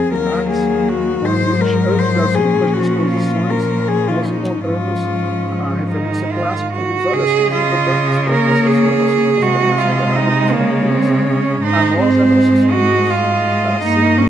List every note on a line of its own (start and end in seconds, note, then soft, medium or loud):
0.00 0.14 C4 medium
0.00 0.13 G#4 medium
0.13 1.22 D#2 medium
0.13 1.22 F#3 medium
0.13 1.27 A#3 medium
0.13 0.50 A#4 medium
0.50 0.90 G#4 medium
0.88 1.27 F#4 medium
1.24 2.37 G#2 medium
1.24 2.37 F#3 medium
1.24 2.35 G#3 medium
1.24 1.63 C5 medium
1.61 2.00 A#4 medium
1.98 2.36 C5 medium
2.35 4.64 A#2 medium
2.35 3.49 F3 medium
2.35 3.47 C#4 medium
2.35 2.74 G#4 medium
2.73 3.11 F#4 medium
3.11 3.51 F4 medium
3.49 4.64 F3 medium
3.49 4.64 C#4 medium
3.49 3.89 A#4 medium
3.88 4.09 G#4 medium
4.08 4.28 F4 medium
4.26 4.65 D#4 medium
4.65 6.86 G#2 medium
4.65 5.92 F3 medium
4.65 5.88 C#4 medium
4.65 5.88 F4 medium
5.90 6.91 D#3 medium
5.90 6.32 D#4 medium
6.31 6.72 F4 medium
6.72 7.15 F#4 medium
7.13 9.38 C#3 medium
7.13 7.52 G#4 loud
7.13 8.31 D#5 medium
7.52 8.27 F4 loud
8.28 9.44 A#3 loud
8.28 8.69 A#4 loud
8.28 9.42 C#5 medium
8.67 9.43 G#4 loud
9.42 10.54 C3 medium
9.42 11.63 G#3 medium
9.42 9.80 F#4 loud
9.42 10.55 D#5 medium
9.79 10.17 F4 medium
10.16 10.53 D#4 loud
10.52 11.63 C#3 medium
10.52 10.91 A#3 medium
10.52 11.65 C#5 medium
10.90 11.28 C4 medium
11.27 11.62 C#4 medium
11.63 13.78 G#2 medium
11.63 13.84 G#3 medium
11.63 11.98 D#4 loud
11.63 12.71 C5 medium
11.99 12.73 C4 medium
12.71 13.11 F#4 loud
12.71 14.28 D#5 medium
13.10 13.82 F4 medium
13.82 14.28 G2 medium
13.82 14.28 A#3 medium
13.82 14.19 D#4 loud
14.18 14.28 C#4 medium